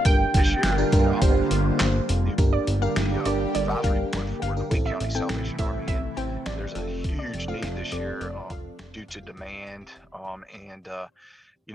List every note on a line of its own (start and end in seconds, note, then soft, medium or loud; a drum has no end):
0.05 0.25 G1 loud
0.05 2.36 D3 medium
0.05 2.36 G3 medium
0.05 2.36 A#3 medium
0.05 0.57 D4 medium
0.05 2.36 F4 medium
0.05 0.57 G4 medium
0.05 0.57 A#4 medium
0.05 1.76 G5 loud
0.05 kick loud
0.05 closed hi-hat medium
0.34 0.55 G1 loud
0.34 kick medium
0.34 closed hi-hat medium
0.63 0.84 G1 loud
0.63 snare loud
0.63 closed hi-hat medium
0.78 0.88 D4 medium
0.78 0.88 G4 medium
0.78 0.88 A#4 loud
0.92 1.13 G2 loud
0.92 1.13 D4 medium
0.92 1.13 G4 medium
0.92 1.13 A#4 loud
0.92 kick medium
0.92 closed hi-hat medium
1.22 1.42 G1 loud
1.22 2.05 D4 medium
1.22 2.05 G4 medium
1.22 2.05 C5 loud
1.22 kick loud
1.22 closed hi-hat medium
1.51 1.71 G1 loud
1.51 closed hi-hat medium
1.80 2.00 G1 loud
1.80 snare loud
1.80 clap loud
1.80 closed hi-hat medium
2.09 2.29 F1 loud
2.09 closed hi-hat medium
2.38 2.59 G1 loud
2.38 4.69 D3 medium
2.38 4.69 G3 medium
2.38 4.69 A#3 medium
2.38 2.70 D4 medium
2.38 4.69 G4 medium
2.38 2.70 G4 medium
2.38 2.70 A#4 loud
2.38 kick loud
2.38 closed hi-hat medium
2.53 2.62 D5 medium
2.67 2.88 G1 loud
2.67 closed hi-hat medium
2.82 3.13 D4 medium
2.82 3.13 G4 medium
2.82 3.13 A#4 medium
2.82 3.01 F5 medium
2.96 3.17 G1 loud
2.96 snare loud
2.96 closed hi-hat medium
3.25 3.46 G1 loud
3.25 3.67 D4 medium
3.25 3.67 G4 medium
3.25 3.67 A#4 loud
3.25 3.35 D5 medium
3.25 closed hi-hat medium
3.55 3.75 G1 loud
3.55 3.73 D5 medium
3.55 closed hi-hat medium
3.84 4.04 G1 medium
3.84 4.36 D4 medium
3.84 4.36 G4 medium
3.84 4.36 A#4 medium
3.84 3.93 F5 medium
3.84 kick medium
3.84 closed hi-hat medium
4.13 4.33 G1 loud
4.13 snare loud
4.13 closed hi-hat medium
4.42 4.62 G1 medium
4.42 4.51 F5 medium
4.42 closed hi-hat medium
4.57 4.67 D4 medium
4.57 4.67 G4 medium
4.57 4.67 A#4 medium
4.71 4.92 A1 loud
4.71 11.65 C3 medium
4.71 6.73 E3 medium
4.71 9.33 A3 medium
4.71 5.03 C4 medium
4.71 6.73 E4 medium
4.71 5.02 E4 medium
4.71 5.02 A4 loud
4.71 kick loud
4.71 closed hi-hat medium
4.86 4.95 E5 medium
5.00 5.21 A1 loud
5.00 closed hi-hat medium
5.15 5.46 C4 medium
5.15 5.46 E4 medium
5.15 5.46 A4 loud
5.15 5.34 G5 medium
5.29 5.50 A1 loud
5.29 snare loud
5.29 closed hi-hat medium
5.59 5.79 A1 loud
5.59 6.00 C4 medium
5.59 6.00 E4 medium
5.59 6.00 A4 medium
5.59 5.68 E5 medium
5.59 kick medium
5.59 closed hi-hat medium
5.88 6.08 A1 loud
5.88 6.06 E5 medium
5.88 kick medium
5.88 closed hi-hat medium
6.17 6.37 A1 loud
6.17 6.69 C4 medium
6.17 6.69 E4 medium
6.17 6.69 C5 medium
6.17 6.26 G5 medium
6.17 closed hi-hat medium
6.46 6.66 A1 loud
6.46 6.87 D5 medium
6.46 snare loud
6.46 closed hi-hat medium
6.75 7.16 F1 medium
6.75 9.35 F3 medium
6.75 7.33 C4 medium
6.75 9.35 D4 medium
6.75 7.33 F4 medium
6.75 7.33 A4 loud
6.75 closed hi-hat medium
7.04 kick loud
7.04 closed hi-hat medium
7.19 7.28 D5 medium
7.33 7.54 F1 medium
7.33 closed hi-hat medium
7.48 7.79 C4 medium
7.48 7.79 F4 medium
7.48 7.79 A4 medium
7.48 7.67 F5 medium
7.62 7.83 F1 loud
7.62 snare loud
7.62 closed hi-hat medium
7.92 8.12 F1 medium
7.92 8.33 C4 medium
7.92 8.33 F4 medium
7.92 8.33 A4 medium
7.92 8.01 D5 medium
7.92 closed hi-hat medium
8.21 8.41 F1 loud
8.21 8.40 D5 medium
8.21 closed hi-hat medium
8.50 8.70 F1 loud
8.50 9.02 C4 medium
8.50 9.02 F4 medium
8.50 9.02 A4 medium
8.50 8.59 F5 medium
8.50 kick medium
8.50 closed hi-hat medium
8.79 8.99 F1 medium
8.79 snare loud
8.79 closed hi-hat medium
9.08 9.29 F1 medium
9.08 9.18 F5 medium
9.08 closed hi-hat medium
9.23 9.33 C4 medium
9.23 9.33 F4 medium
9.23 9.33 G4 medium
9.37 9.58 E1 loud
9.37 11.65 E3 medium
9.37 11.65 G3 medium
9.37 9.69 C4 medium
9.37 11.65 E4 medium
9.37 9.69 E4 medium
9.37 9.69 G4 medium
9.37 kick loud
9.37 closed hi-hat medium
9.52 9.61 E5 medium
9.66 9.87 E1 loud
9.66 closed hi-hat medium
9.81 10.12 C4 medium
9.81 10.12 E4 medium
9.81 10.12 G4 medium
9.81 10.00 E5 medium
9.96 10.16 E1 loud
9.96 closed hi-hat medium
10.25 10.45 E1 loud
10.25 10.66 C4 medium
10.25 10.66 E4 medium
10.25 10.66 G4 medium
10.25 10.34 D5 medium
10.25 kick medium
10.25 closed hi-hat medium
10.54 10.74 E1 loud
10.54 10.73 E5 medium
10.54 kick medium
10.54 closed hi-hat medium
10.83 11.03 E1 loud
10.83 11.35 C4 medium
10.83 11.35 E4 medium
10.83 11.35 G4 medium
10.83 10.92 D5 medium
10.83 closed hi-hat medium
11.12 11.53 C5 medium
11.56 11.65 C4 medium
11.56 11.65 E4 medium
11.56 11.65 G4 medium